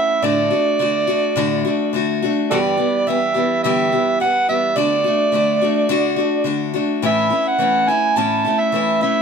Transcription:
0.00 0.23 A3 soft
0.00 0.23 C#4 soft
0.00 0.23 E4 soft
0.00 0.26 E5 loud
0.22 0.51 A2 medium
0.22 0.52 D3 medium
0.22 0.52 A3 medium
0.22 0.51 D4 medium
0.22 0.49 F#4 medium
0.22 1.94 D5 medium
0.50 0.79 A3 soft
0.50 0.80 D4 soft
0.50 0.79 F#4 soft
0.79 1.08 D3 medium
0.79 1.08 A3 medium
0.79 1.08 D4 medium
0.79 1.06 F#4 medium
1.07 1.36 A3 soft
1.07 1.36 D4 soft
1.07 1.36 F#4 medium
1.36 1.64 A2 medium
1.36 1.65 D3 medium
1.36 1.65 A3 medium
1.36 1.65 D4 loud
1.36 1.64 F#4 medium
1.65 1.93 A3 soft
1.65 1.94 D4 medium
1.65 1.93 F#4 medium
1.93 2.21 D3 medium
1.93 2.22 A3 medium
1.93 2.22 D4 medium
1.93 2.21 F#4 medium
2.22 2.52 A3 soft
2.22 2.51 D4 medium
2.22 2.50 F#4 medium
2.51 2.79 G2 medium
2.51 2.79 D3 medium
2.51 2.79 E3 medium
2.51 2.78 G3 medium
2.51 2.77 B3 medium
2.51 2.59 F#4 medium
2.51 2.76 G4 medium
2.51 2.58 A4 medium
2.51 3.10 D5 medium
2.77 3.06 E3 soft
2.77 3.07 G3 soft
2.77 3.07 B3 soft
2.77 3.06 G4 medium
3.07 3.35 E3 medium
3.07 3.36 G3 medium
3.07 3.35 B3 medium
3.07 3.33 G4 medium
3.07 3.63 E5 medium
3.34 3.64 E3 soft
3.34 3.64 G3 soft
3.34 3.64 B3 soft
3.34 3.63 G4 medium
3.63 3.92 G2 medium
3.63 3.92 D3 medium
3.63 3.93 E3 medium
3.63 3.93 G3 medium
3.63 3.91 B3 medium
3.63 3.91 G4 medium
3.63 4.16 E5 medium
3.92 4.19 E3 soft
3.92 4.20 G3 soft
3.92 4.21 B3 soft
3.92 4.20 G4 soft
4.20 4.48 E3 medium
4.20 4.49 G3 medium
4.20 4.48 B3 soft
4.20 4.47 G4 medium
4.20 4.47 F#5 loud
4.49 4.75 E3 soft
4.49 4.76 G3 soft
4.49 4.77 B3 soft
4.49 4.77 G4 soft
4.49 4.78 E5 loud
4.76 5.05 D3 medium
4.76 5.05 A3 medium
4.76 5.05 D4 medium
4.76 5.03 F#4 medium
4.76 6.47 D5 medium
5.04 5.32 A3 soft
5.04 5.33 D4 soft
5.04 5.33 F#4 soft
5.32 5.61 D3 medium
5.32 5.62 A3 medium
5.32 5.61 D4 medium
5.32 5.60 F#4 medium
5.61 5.88 A3 soft
5.61 5.89 D4 medium
5.61 5.90 F#4 medium
5.89 6.18 D3 medium
5.89 6.18 A3 medium
5.89 6.17 D4 medium
5.89 6.15 F#4 medium
6.16 6.44 A3 soft
6.16 6.45 D4 soft
6.16 6.46 F#4 medium
6.44 6.74 D3 medium
6.44 6.74 A3 medium
6.44 6.74 D4 medium
6.44 6.72 F#4 medium
6.74 7.02 A3 soft
6.74 7.03 D4 medium
6.74 7.03 F#4 medium
7.02 7.31 A2 medium
7.02 7.31 E3 medium
7.02 7.32 A3 medium
7.02 7.31 C#4 medium
7.02 7.29 E4 medium
7.02 7.49 E5 medium
7.30 7.59 A3 soft
7.30 7.60 C#4 soft
7.30 7.59 E4 soft
7.48 7.91 F#5 medium
7.59 7.88 E3 medium
7.59 7.88 A3 medium
7.59 7.88 C#4 medium
7.59 7.87 E4 medium
7.88 8.16 A3 soft
7.88 8.17 C#4 soft
7.88 8.17 E4 soft
7.88 8.19 G#5 medium
8.16 8.45 A2 medium
8.16 8.45 E3 medium
8.16 8.45 A3 medium
8.16 8.45 C#4 medium
8.16 8.43 E4 medium
8.16 8.61 A5 loud
8.45 8.73 A3 soft
8.45 8.74 C#4 soft
8.45 8.73 E4 soft
8.60 9.02 E5 medium
8.72 9.01 E3 medium
8.72 9.02 A3 medium
8.72 9.02 C#4 medium
8.72 9.00 E4 medium
9.01 9.22 A3 soft
9.01 9.22 C#4 soft
9.01 9.22 E4 medium
9.01 9.22 E5 medium

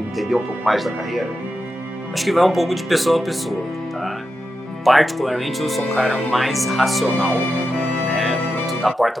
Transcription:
0.03 5.04 C3 soft
0.03 0.74 G3 soft
0.03 1.40 B3 medium
0.03 0.72 G4 soft
0.71 1.41 E3 soft
0.71 1.41 E4 soft
1.39 2.06 G3 soft
1.39 4.01 C4 soft
1.39 2.04 G4 soft
2.03 2.72 E3 soft
2.03 2.70 E4 soft
2.70 3.39 G3 soft
2.70 3.37 G4 soft
3.36 4.02 E3 soft
3.36 4.01 E4 soft
4.00 4.68 G3 soft
4.00 4.67 G4 soft
4.66 5.30 E3 soft
4.66 5.27 E4 soft
5.28 8.94 C3 medium
5.28 6.53 A3 medium
5.28 6.53 E4 medium
5.28 6.51 C5 medium
6.50 7.12 G3 medium
6.50 7.71 C4 medium
6.50 7.72 D5 medium
7.10 7.70 F3 medium
7.70 8.85 E3 medium
7.70 8.94 C4 medium
7.70 8.59 E5 loud
8.57 8.86 D5 medium
8.87 8.94 E3 medium
8.87 8.94 E5 loud

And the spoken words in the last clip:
entender um pouco mais da carreira? Acho que vai um pouco de pessoa a pessoa, tá? Particularmente eu sou um cara mais racional, né? Muito da porta